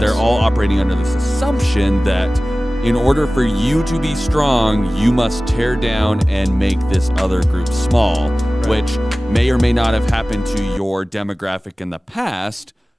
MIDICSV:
0, 0, Header, 1, 4, 480
1, 0, Start_track
1, 0, Key_signature, 1, "minor"
1, 0, Tempo, 483871
1, 405, Time_signature, 4, 2, 24, 8
1, 10688, End_track
2, 0, Start_track
2, 0, Title_t, "Analog synth pad"
2, 0, Program_c, 0, 89
2, 0, Note_on_c, 0, 57, 85
2, 0, Note_on_c, 0, 59, 74
2, 0, Note_on_c, 0, 62, 72
2, 0, Note_on_c, 0, 66, 74
2, 0, Note_on_c, 0, 71, 92
2, 2287, Note_off_c, 0, 57, 0
2, 2287, Note_off_c, 0, 66, 0
2, 2326, Note_on_c, 0, 64, 74
2, 2327, Note_on_c, 0, 55, 79
2, 4206, Note_off_c, 0, 71, 0
2, 4244, Note_on_c, 0, 69, 88
2, 6126, Note_off_c, 0, 62, 0
2, 6127, Note_off_c, 0, 55, 0
2, 6127, Note_off_c, 0, 64, 0
2, 6145, Note_off_c, 0, 69, 0
2, 6163, Note_on_c, 0, 57, 79
2, 6163, Note_on_c, 0, 62, 72
2, 6163, Note_on_c, 0, 71, 90
2, 6164, Note_on_c, 0, 66, 77
2, 9965, Note_off_c, 0, 57, 0
2, 9965, Note_off_c, 0, 62, 0
2, 9966, Note_off_c, 0, 66, 0
2, 9967, Note_off_c, 0, 59, 0
2, 10003, Note_on_c, 0, 59, 73
2, 10004, Note_on_c, 0, 55, 80
2, 10004, Note_on_c, 0, 62, 76
2, 10004, Note_on_c, 0, 64, 72
2, 10688, Note_off_c, 0, 55, 0
2, 10688, Note_off_c, 0, 59, 0
2, 10688, Note_off_c, 0, 62, 0
2, 10688, Note_off_c, 0, 64, 0
2, 10688, Note_off_c, 0, 71, 0
2, 10688, End_track
3, 0, Start_track
3, 0, Title_t, "808-style bass"
3, 0, Program_c, 1, 38
3, 0, Note_on_c, 1, 35, 102
3, 364, Note_off_c, 1, 35, 0
3, 405, Note_on_c, 1, 35, 108
3, 1565, Note_off_c, 1, 35, 0
3, 1605, Note_on_c, 1, 35, 97
3, 2296, Note_off_c, 1, 35, 0
3, 2326, Note_on_c, 1, 28, 104
3, 3017, Note_off_c, 1, 28, 0
3, 3046, Note_on_c, 1, 28, 106
3, 4206, Note_off_c, 1, 28, 0
3, 4245, Note_on_c, 1, 28, 110
3, 5405, Note_off_c, 1, 28, 0
3, 5444, Note_on_c, 1, 28, 103
3, 5924, Note_on_c, 1, 43, 100
3, 5939, Note_off_c, 1, 28, 0
3, 6152, Note_off_c, 1, 43, 0
3, 6163, Note_on_c, 1, 35, 104
3, 6524, Note_on_c, 1, 36, 97
3, 6539, Note_off_c, 1, 35, 0
3, 6704, Note_on_c, 1, 35, 99
3, 6718, Note_off_c, 1, 36, 0
3, 6875, Note_off_c, 1, 35, 0
3, 6885, Note_on_c, 1, 35, 105
3, 7345, Note_off_c, 1, 35, 0
3, 7364, Note_on_c, 1, 35, 105
3, 7825, Note_off_c, 1, 35, 0
3, 7846, Note_on_c, 1, 35, 105
3, 9246, Note_off_c, 1, 35, 0
3, 9284, Note_on_c, 1, 35, 101
3, 9514, Note_off_c, 1, 35, 0
3, 9523, Note_on_c, 1, 35, 108
3, 9984, Note_off_c, 1, 35, 0
3, 10004, Note_on_c, 1, 28, 108
3, 10688, Note_off_c, 1, 28, 0
3, 10688, End_track
4, 0, Start_track
4, 0, Title_t, "Drums"
4, 6163, Note_on_c, 9, 36, 116
4, 6163, Note_on_c, 9, 42, 75
4, 6262, Note_off_c, 9, 36, 0
4, 6262, Note_off_c, 9, 42, 0
4, 6405, Note_on_c, 9, 42, 64
4, 6504, Note_off_c, 9, 42, 0
4, 6647, Note_on_c, 9, 42, 78
4, 6746, Note_off_c, 9, 42, 0
4, 6885, Note_on_c, 9, 42, 77
4, 6984, Note_off_c, 9, 42, 0
4, 7124, Note_on_c, 9, 42, 63
4, 7130, Note_on_c, 9, 39, 111
4, 7224, Note_off_c, 9, 42, 0
4, 7229, Note_off_c, 9, 39, 0
4, 7363, Note_on_c, 9, 36, 101
4, 7365, Note_on_c, 9, 42, 91
4, 7462, Note_off_c, 9, 36, 0
4, 7464, Note_off_c, 9, 42, 0
4, 7603, Note_on_c, 9, 42, 82
4, 7702, Note_off_c, 9, 42, 0
4, 7846, Note_on_c, 9, 36, 94
4, 7846, Note_on_c, 9, 42, 62
4, 7946, Note_off_c, 9, 36, 0
4, 7946, Note_off_c, 9, 42, 0
4, 8085, Note_on_c, 9, 42, 74
4, 8184, Note_off_c, 9, 42, 0
4, 8325, Note_on_c, 9, 42, 60
4, 8425, Note_off_c, 9, 42, 0
4, 8567, Note_on_c, 9, 42, 76
4, 8666, Note_off_c, 9, 42, 0
4, 8805, Note_on_c, 9, 42, 75
4, 8905, Note_off_c, 9, 42, 0
4, 9044, Note_on_c, 9, 42, 65
4, 9050, Note_on_c, 9, 39, 112
4, 9144, Note_off_c, 9, 42, 0
4, 9149, Note_off_c, 9, 39, 0
4, 9284, Note_on_c, 9, 36, 98
4, 9285, Note_on_c, 9, 42, 83
4, 9383, Note_off_c, 9, 36, 0
4, 9384, Note_off_c, 9, 42, 0
4, 9522, Note_on_c, 9, 42, 85
4, 9523, Note_on_c, 9, 36, 97
4, 9622, Note_off_c, 9, 42, 0
4, 9623, Note_off_c, 9, 36, 0
4, 9765, Note_on_c, 9, 42, 64
4, 9865, Note_off_c, 9, 42, 0
4, 10004, Note_on_c, 9, 36, 111
4, 10004, Note_on_c, 9, 42, 74
4, 10103, Note_off_c, 9, 36, 0
4, 10103, Note_off_c, 9, 42, 0
4, 10244, Note_on_c, 9, 42, 60
4, 10343, Note_off_c, 9, 42, 0
4, 10487, Note_on_c, 9, 42, 76
4, 10586, Note_off_c, 9, 42, 0
4, 10688, End_track
0, 0, End_of_file